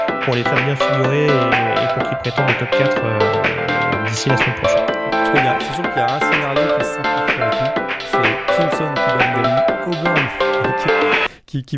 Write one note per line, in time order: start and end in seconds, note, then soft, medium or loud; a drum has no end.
0.08 0.38 C2 loud
0.08 0.23 C3 medium
0.08 0.23 C4 medium
0.08 0.23 G4 medium
0.08 0.23 B4 medium
0.08 0.23 E5 loud
0.08 kick loud
0.08 closed hi-hat medium
0.22 clap soft
0.32 open hi-hat loud
0.45 0.98 C2 loud
0.45 0.68 C3 medium
0.45 0.68 C4 medium
0.45 0.68 G4 medium
0.45 0.68 B4 medium
0.45 0.68 E5 loud
0.45 closed hi-hat medium
0.56 kick loud
0.56 clap loud
0.56 closed hi-hat soft
0.80 1.01 C3 medium
0.80 1.01 C4 medium
0.80 1.01 G4 medium
0.80 1.01 B4 medium
0.80 1.17 D5 medium
0.80 1.01 E5 medium
0.80 open hi-hat loud
0.94 closed hi-hat medium
1.04 1.26 C3 loud
1.04 1.26 C4 medium
1.04 1.26 G4 medium
1.04 1.26 B4 medium
1.04 1.26 A5 loud
1.04 kick loud
1.04 closed hi-hat medium
1.28 1.58 C2 medium
1.28 1.51 C3 medium
1.28 1.51 C4 medium
1.28 1.51 G4 medium
1.28 1.51 B4 medium
1.28 1.51 E5 loud
1.28 open hi-hat loud
1.42 closed hi-hat medium
1.52 1.67 G5 medium
1.52 kick loud
1.52 clap loud
1.52 closed hi-hat soft
1.65 1.73 G1 medium
1.65 1.79 C3 medium
1.65 1.79 C4 medium
1.65 1.79 G4 medium
1.65 1.79 B4 medium
1.65 1.79 E5 medium
1.76 1.85 G1 loud
1.76 1.85 E5 medium
1.76 open hi-hat medium
1.89 1.96 E5 medium
1.89 closed hi-hat medium
2.00 2.30 G1 medium
2.00 2.15 G3 medium
2.00 2.15 D4 medium
2.00 2.15 G4 medium
2.00 2.15 C5 medium
2.00 2.15 F5 loud
2.00 kick loud
2.00 closed hi-hat soft
2.24 open hi-hat loud
2.37 2.90 G1 loud
2.37 2.60 G3 medium
2.37 2.60 D4 medium
2.37 2.60 G4 medium
2.37 2.60 C5 medium
2.37 2.60 F5 medium
2.37 closed hi-hat medium
2.48 kick loud
2.48 clap loud
2.48 closed hi-hat soft
2.72 2.93 G3 medium
2.72 2.93 D4 medium
2.72 2.93 G4 medium
2.72 2.87 C5 medium
2.72 2.93 C5 medium
2.72 2.93 F5 medium
2.72 open hi-hat loud
2.86 closed hi-hat medium
2.96 3.18 G3 loud
2.96 3.18 D4 medium
2.96 3.18 G4 medium
2.96 3.18 C5 medium
2.96 3.18 A5 loud
2.96 kick loud
2.96 closed hi-hat soft
3.20 3.29 G1 medium
3.20 3.54 G3 medium
3.20 3.54 D4 medium
3.20 3.54 G4 medium
3.20 3.29 A4 medium
3.20 3.54 C5 medium
3.20 3.54 E5 medium
3.20 open hi-hat loud
3.33 3.62 F1 loud
3.33 3.40 A4 medium
3.33 closed hi-hat medium
3.44 kick loud
3.44 clap loud
3.44 closed hi-hat soft
3.57 3.66 G3 medium
3.57 3.66 D4 medium
3.57 3.66 G4 medium
3.57 3.66 C5 medium
3.57 3.66 F5 medium
3.68 3.77 G2 medium
3.68 3.90 D4 medium
3.68 3.90 G4 medium
3.68 3.90 C5 medium
3.68 3.90 F5 loud
3.68 open hi-hat medium
3.82 closed hi-hat medium
3.92 4.22 A1 loud
3.92 4.07 A3 medium
3.92 4.07 E4 medium
3.92 4.07 A4 medium
3.92 4.07 C5 medium
3.92 4.07 G5 loud
3.92 kick loud
3.92 closed hi-hat soft
4.06 clap soft
4.16 open hi-hat loud
4.29 4.82 A1 loud
4.29 4.52 A3 medium
4.29 4.52 E4 medium
4.29 4.52 A4 medium
4.29 4.52 C5 medium
4.29 4.52 G5 medium
4.29 closed hi-hat medium
4.40 kick loud
4.40 clap loud
4.40 closed hi-hat soft
4.64 4.85 A3 medium
4.64 4.85 E4 medium
4.64 4.85 A4 medium
4.64 4.85 C5 medium
4.64 5.01 D5 medium
4.64 4.85 G5 medium
4.64 open hi-hat medium
4.77 closed hi-hat medium
4.88 5.10 A3 medium
4.88 5.10 E4 medium
4.88 5.10 A4 medium
4.88 5.10 C5 medium
4.88 5.10 B5 loud
4.88 kick loud
4.88 closed hi-hat medium
5.12 5.42 A1 medium
5.12 5.35 A3 medium
5.12 5.35 E4 medium
5.12 5.35 A4 medium
5.12 5.35 C5 medium
5.12 5.35 G5 loud
5.12 open hi-hat loud
5.25 closed hi-hat medium
5.36 5.51 G5 medium
5.36 kick loud
5.36 clap loud
5.36 closed hi-hat soft
5.49 5.56 A2 medium
5.49 5.59 E4 medium
5.49 5.59 A4 medium
5.49 5.59 C5 medium
5.49 5.59 G5 loud
5.60 5.69 D2 loud
5.60 open hi-hat medium
5.73 closed hi-hat medium
5.84 6.14 D2 loud
5.84 5.99 D3 medium
5.84 5.99 D4 medium
5.84 5.99 A4 medium
5.84 5.99 C5 medium
5.84 5.99 F5 loud
5.84 kick loud
5.84 closed hi-hat medium
5.97 6.10 G5 medium
6.08 open hi-hat medium
6.21 6.74 D2 loud
6.21 6.44 D3 medium
6.21 6.44 D4 medium
6.21 6.44 A4 medium
6.21 6.44 C5 medium
6.21 6.44 F5 loud
6.21 closed hi-hat medium
6.32 kick loud
6.32 clap loud
6.32 closed hi-hat soft
6.56 6.77 D3 medium
6.56 6.77 D4 medium
6.56 6.77 A4 medium
6.56 6.77 C5 medium
6.56 6.65 D5 medium
6.56 6.77 F5 medium
6.56 open hi-hat medium
6.69 6.76 D5 medium
6.69 closed hi-hat medium
6.80 7.02 D3 loud
6.80 7.02 D4 medium
6.80 7.02 A4 medium
6.80 7.02 C5 medium
6.80 7.02 A5 loud
6.80 kick loud
6.80 closed hi-hat medium
7.04 7.34 D2 medium
7.04 7.27 D3 loud
7.04 7.27 D4 medium
7.04 7.27 A4 medium
7.04 7.27 C5 medium
7.04 7.27 F5 loud
7.04 open hi-hat medium
7.17 closed hi-hat medium
7.28 kick loud
7.28 clap loud
7.28 closed hi-hat soft
7.41 7.48 D1 medium
7.41 7.51 D4 medium
7.41 7.51 A4 medium
7.41 7.51 C5 medium
7.41 7.48 E5 medium
7.41 7.51 F5 loud
7.52 7.61 C2 loud
7.52 7.61 E5 medium
7.52 open hi-hat medium
7.65 closed hi-hat medium
7.76 8.06 C2 loud
7.76 7.91 C3 medium
7.76 7.91 C4 medium
7.76 7.91 G4 medium
7.76 7.91 B4 medium
7.76 7.91 E5 loud
7.76 kick loud
7.76 closed hi-hat medium
7.90 clap soft
8.00 open hi-hat medium
8.13 8.66 C2 loud
8.13 8.36 C3 medium
8.13 8.36 C4 medium
8.13 8.36 G4 medium
8.13 8.36 B4 medium
8.13 8.36 E5 medium
8.13 closed hi-hat medium
8.24 kick loud
8.24 clap loud
8.24 closed hi-hat medium
8.48 8.69 C3 medium
8.48 8.69 C4 medium
8.48 8.69 G4 medium
8.48 8.69 B4 medium
8.48 8.85 D5 medium
8.48 8.69 E5 medium
8.48 open hi-hat medium
8.61 closed hi-hat medium
8.72 8.94 C3 loud
8.72 8.94 C4 medium
8.72 8.94 G4 medium
8.72 8.94 B4 medium
8.72 8.94 A5 loud
8.72 kick loud
8.72 closed hi-hat medium
8.96 9.26 C2 medium
8.96 9.19 C3 loud
8.96 9.19 C4 medium
8.96 9.19 G4 medium
8.96 9.19 B4 medium
8.96 9.19 E5 loud
8.96 open hi-hat loud
9.09 closed hi-hat medium
9.20 9.35 G5 medium
9.20 kick loud
9.20 clap loud
9.20 closed hi-hat medium
9.33 9.41 G1 medium
9.33 9.47 C3 medium
9.33 9.47 C4 medium
9.33 9.47 G4 medium
9.33 9.47 B4 medium
9.33 9.47 E5 loud
9.44 9.53 G1 loud
9.44 9.53 E5 medium
9.44 open hi-hat medium
9.57 9.64 E5 medium
9.57 closed hi-hat medium
9.68 9.98 G1 loud
9.68 9.83 G3 medium
9.68 9.83 D4 medium
9.68 9.83 G4 medium
9.68 9.83 C5 medium
9.68 9.83 F5 loud
9.68 kick loud
9.68 closed hi-hat medium
9.92 open hi-hat medium
10.05 10.58 G1 loud
10.05 10.28 G3 medium
10.05 10.28 D4 medium
10.05 10.28 G4 medium
10.05 10.28 C5 medium
10.05 10.28 F5 medium
10.05 closed hi-hat medium
10.16 kick loud
10.16 clap loud
10.16 closed hi-hat medium
10.40 10.61 G3 medium
10.40 10.61 D4 medium
10.40 10.61 G4 medium
10.40 10.55 C5 medium
10.40 10.61 C5 medium
10.40 10.61 F5 medium
10.40 open hi-hat medium
10.53 closed hi-hat medium
10.64 10.86 G3 loud
10.64 10.86 D4 medium
10.64 10.86 G4 medium
10.64 10.86 C5 medium
10.64 10.86 A5 loud
10.64 kick loud
10.64 closed hi-hat medium
10.64 reverse cymbal medium
10.88 11.11 G3 loud
10.88 11.11 D4 medium
10.88 11.11 G4 medium
10.88 10.97 A4 medium
10.88 11.11 C5 medium
10.88 11.11 F5 loud
10.88 open hi-hat medium
11.01 11.16 G2 medium
11.01 11.08 A4 medium
11.01 closed hi-hat medium
11.12 kick loud
11.12 clap loud
11.12 closed hi-hat medium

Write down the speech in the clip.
pour les faire bien figurer et, pour qu'ils prétendent au top 4 euh, d'ici la semaine prochaine. Ouais, en tout cas, c'est sûr qu'il y a un scénario qui simplifierait tout. c'est Clemson qui bat Miami, Auburn qui, qui,